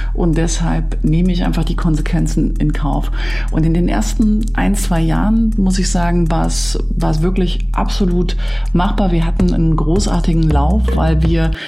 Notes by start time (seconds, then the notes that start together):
Already playing: E1
0.33 closed hi-hat
0.51 closed hi-hat
1.07 closed hi-hat
1.25 closed hi-hat
1.44 closed hi-hat
1.82 closed hi-hat
2.00 closed hi-hat
2.19 closed hi-hat
2.56 closed hi-hat
2.74 closed hi-hat
2.93 closed hi-hat
3.30 closed hi-hat
3.48 closed hi-hat
4.04 closed hi-hat
4.22 closed hi-hat
4.41 closed hi-hat
4.78 closed hi-hat
4.96 closed hi-hat
5.15 closed hi-hat
5.52 closed hi-hat
5.70 closed hi-hat
5.89 closed hi-hat
6.26 closed hi-hat
6.44 closed hi-hat
7.00 closed hi-hat
7.18 closed hi-hat
7.37 closed hi-hat
7.74 closed hi-hat
7.92 closed hi-hat
8.11 closed hi-hat
8.48 closed hi-hat
8.66 closed hi-hat
8.85 closed hi-hat
9.22 closed hi-hat
9.40 E1, kick, closed hi-hat
9.96 kick, closed hi-hat
10.14 closed hi-hat
10.33 closed hi-hat
10.51 B1, kick
10.70 closed hi-hat
10.88 cross-stick, closed hi-hat
11.07 closed hi-hat
11.25 G1, kick
11.45 closed hi-hat